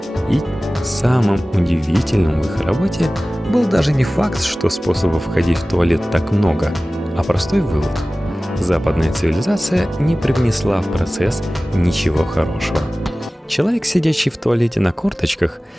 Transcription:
Already playing: tine electric piano A3 D4 F4 G4 B4
0.02 shaker
0.15 fingered electric bass G1, tine electric piano A3 D4 F4 G4 B4, kick, shaker
0.32 shaker
0.46 fingered electric bass G1
0.60 fingered electric bass G1, tine electric piano A3 D4 F4 G4 D5, shaker
0.76 kick, clap, shaker
0.92 shaker
1.06 fingered electric bass G2
1.21 tine electric piano A3 D4 F4 G4 B4, shaker
1.36 kick, shaker
1.53 shaker
1.66 fingered electric bass D2
1.83 shaker
1.95 tine electric piano A3 D4 F4 G4 B4, kick, clap, shaker
2.12 fingered electric bass G1, shaker
2.26 fingered electric bass F1
2.42 fingered electric bass G2, shaker
2.55 fingered electric bass A1, tine electric piano A3 C4 E4 G4 B4, kick, shaker
2.73 shaker
2.86 fingered electric bass A1
3.01 fingered electric bass A1, tine electric piano A3 C4 E4 G4 C5, shaker
3.16 kick, clap, shaker
3.33 shaker
3.46 fingered electric bass A2
3.60 tine electric piano A3 C4 E4 G4 B4, shaker
3.76 kick, shaker
3.92 fingered electric bass C2, shaker
4.05 tine electric piano A3 C4 E4 G4 B4
4.22 fingered electric bass A1, shaker
4.36 kick, clap, shaker
4.51 tine electric piano A3 C4 E4 G4 B4, shaker
4.82 shaker
4.94 fingered electric bass A1, tine electric piano A3 C4 E4 G4 B4, kick, shaker
5.13 shaker
5.26 fingered electric bass A1
5.41 fingered electric bass A1, tine electric piano A3 C4 E4 G4 C5, shaker
5.56 kick, clap, shaker
5.72 shaker
5.86 fingered electric bass A2
6.00 tine electric piano A3 C4 E4 G4 B4, shaker
6.16 kick, shaker
6.32 shaker
6.45 fingered electric bass E2, tine electric piano A3 C4 E4 G4 B4
6.62 shaker
6.76 kick, clap, shaker
6.90 tine electric piano A3 C4 E4 G4 B4, shaker
7.23 shaker
7.35 fingered electric bass G1, tine electric piano A3 D4 F4 G4 B4, kick, shaker
7.53 shaker
7.66 fingered electric bass G1
7.81 fingered electric bass G1, tine electric piano A3 D4 F4 G4 D5, shaker
7.96 kick, clap, shaker
8.13 shaker
8.26 fingered electric bass G2
8.41 tine electric piano A3 D4 F4 G4 B4, shaker
8.56 kick, shaker
8.72 fingered electric bass B1, shaker
8.84 tine electric piano A3 D4 F4 G4 B4
9.02 fingered electric bass G1, shaker
9.16 kick, clap, shaker
9.31 tine electric piano A3 D4 F4 G4 B4, shaker
9.62 shaker
9.75 fingered electric bass G1, tine electric piano A3 D4 F4 G4 B4, kick, shaker
9.92 shaker
10.06 fingered electric bass G1
10.21 fingered electric bass G1, tine electric piano A3 D4 F4 G4 D5, shaker
10.36 kick, clap, shaker
10.53 shaker
10.66 fingered electric bass G2
10.80 tine electric piano A3 D4 F4 G4 B4, shaker
10.96 kick, shaker
11.12 shaker
11.25 fingered electric bass G1, tine electric piano A3 D4 F4 G4 B4
11.42 shaker
11.56 kick, clap, shaker
11.70 tine electric piano A3 D4 F4 G4 B4, shaker
11.86 fingered electric bass G1
12.02 shaker
12.15 fingered electric bass A1, tine electric piano A3 C4 E4 G4 B4, kick, shaker
12.32 shaker
12.45 fingered electric bass A1
12.61 fingered electric bass A1, tine electric piano A3 C4 E4 G4 C5, shaker
12.76 kick, clap, shaker
12.92 shaker
13.06 fingered electric bass A2
13.20 tine electric piano A3 C4 E4 G4 B4, shaker

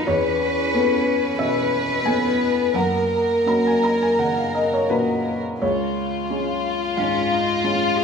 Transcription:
Already playing: felt piano A#2 F3 F#3 A#3 B4 F5
0.07 felt piano E2 C#5, cello C#4, violin section B4
0.74 felt piano B3 C#4 A4
1.39 felt piano B2 E5, violin section B4
2.05 cello B3, felt piano B3 C#4 A4 G#5
2.74 felt piano F#2 F#5, cello A#3, violin section A#4
3.46 felt piano A#3 C#4 F#4 A#5
3.67 felt piano G#5
3.84 felt piano A#5
4.02 felt piano G#5
4.18 felt piano C#3 F#5
4.38 felt piano F5
4.54 felt piano D#5
4.73 felt piano C#5
4.90 felt piano A#2 C#4 F#4 B4
5.61 felt piano C#2 C#5, violin section F4
6.30 felt piano G#3 C#4 F4
6.97 felt piano G#2 F5, cello C#4
7.32 cello D#4
7.64 felt piano G#3 C#4 F4, cello F4
7.97 cello G#4

